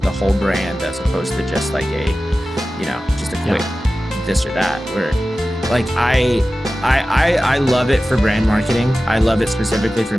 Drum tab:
CC |--------|--------|--------|--------|
HH |xxxxxxxx|xxxxxxxx|xxxxxxxx|xxxxxxxo|
SD |--o---o-|--o---o-|--o---o-|--o---o-|
BD |oo--o---|oo--o--o|-o--o---|oo-oo--o|

CC |x-------|
HH |-xxxxxxx|
SD |--o---o-|
BD |oo--o---|